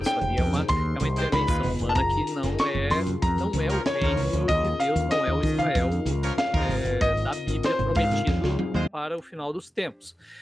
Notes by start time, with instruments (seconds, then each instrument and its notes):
Already playing: tine electric piano D#4 G4 G#4 C5
0.05 grand piano G5, snare, closed hi-hat
0.21 fretless electric bass F1, closed hi-hat, high conga
0.37 fretless electric bass F2, tine electric piano D#4 G4 G#4 A#4, kick, open hi-hat
0.53 snare, closed hi-hat, high conga, low conga
0.68 fretless electric bass D#2, grand piano C6, kick, closed hi-hat
0.85 muted conga
1.00 fretless electric bass C2, tine electric piano D#4 G4 G#4 C5, closed hi-hat, high conga
1.16 horn section G#3 G4 C5, closed hi-hat
1.32 fretless electric bass C#2, tine electric piano D#4 F4 G#4 B4, grand piano B5, snare, closed hi-hat, muted conga, high conga
1.48 fretless electric bass D#2, horn section G#3 F4 B4, kick, muted conga
1.63 fretless electric bass E1, open hi-hat, high conga, low conga
1.79 fretless electric bass F1, tine electric piano D#4 F4 G#4 B4, closed hi-hat
1.89 grand piano A5
1.95 fretless electric bass F#1, tine electric piano C#4 F4 G#4 A#4, grand piano A#5, kick, closed hi-hat, muted conga
2.12 closed hi-hat, muted conga
2.27 closed hi-hat
2.43 fretless electric bass F#1, tine electric piano C#4 F4 G#4 A#4, snare, closed hi-hat
2.59 grand piano C#6, snare, closed hi-hat, muted conga
2.74 fretless electric bass F#1, muted conga, high conga
2.90 fretless electric bass F#2, tine electric piano C#4 F4 G#4 A#4, grand piano C6, open hi-hat
3.07 closed hi-hat, high conga, low conga
3.22 fretless electric bass F2, grand piano A#5, kick, closed hi-hat
3.38 closed hi-hat
3.53 fretless electric bass C#2, tine electric piano C#4 F4 G#4 A#4, closed hi-hat, high conga
3.70 horn section F3 C#4 A#4, closed hi-hat
3.86 grand piano C#5, snare, closed hi-hat, high conga
4.01 fretless electric bass D#2, horn section F3 C#4 A#4, kick, closed hi-hat, muted conga
4.17 fretless electric bass C#2, open hi-hat, high conga, low conga
4.33 fretless electric bass D2, tine electric piano C#4 F4 G#4 A#4, closed hi-hat
4.48 fretless electric bass D#2, tine electric piano C#4 F4 G#4 A#4, grand piano D#5, kick, closed hi-hat, muted conga
4.65 closed hi-hat, muted conga
4.80 grand piano F5, closed hi-hat
4.96 fretless electric bass D#2, tine electric piano C#4 F4 G#4 A#4, closed hi-hat
5.11 grand piano D#5, snare, closed hi-hat, muted conga
5.27 fretless electric bass D#2, high conga
5.43 fretless electric bass D#3, tine electric piano C#4 F4 G#4 A#4, kick, open hi-hat
5.59 grand piano F5, closed hi-hat, high conga, low conga
5.75 fretless electric bass F2, kick, closed hi-hat
5.90 closed hi-hat, muted conga
6.05 fretless electric bass C#2, tine electric piano C#4 F4 G#4 A#4, closed hi-hat, high conga
6.22 horn section F3 C#4 A#4, closed hi-hat
6.37 grand piano F5, snare, closed hi-hat, high conga
6.53 fretless electric bass D#2, horn section F3 D#4 A#4, kick, closed hi-hat
6.68 fretless electric bass G#1, tine electric piano C4 D#4 F4 A#4, open hi-hat, high conga, low conga
6.84 fretless electric bass G1, closed hi-hat
7.01 fretless electric bass G#1, grand piano D#5, kick, closed hi-hat, muted conga
7.16 closed hi-hat, muted conga
7.33 closed hi-hat
7.47 fretless electric bass G#1, tine electric piano C4 D#4 F4 A#4, closed hi-hat
7.63 grand piano C5, snare, closed hi-hat
7.79 fretless electric bass G#1, closed hi-hat, high conga, low conga
7.95 fretless electric bass G#2, tine electric piano C4 D#4 F4 A#4, grand piano F5, kick, open hi-hat
8.11 snare, closed hi-hat, high conga, low conga
8.27 fretless electric bass F2, tine electric piano C4 D#4 F4 G#4, kick, snare
8.43 fretless electric bass C#2, snare
8.58 tine electric piano C4 D#4 F4 F#4, high tom, high conga
8.66 tine electric piano G#4
8.74 fretless electric bass D#2, horn section G#3 F4 C5, high tom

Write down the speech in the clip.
Isso ali é uma, é uma intervenção humana que não é, não é o reino de Deus, não é o Israel é, da Bíblia prometido para o final dos tempos.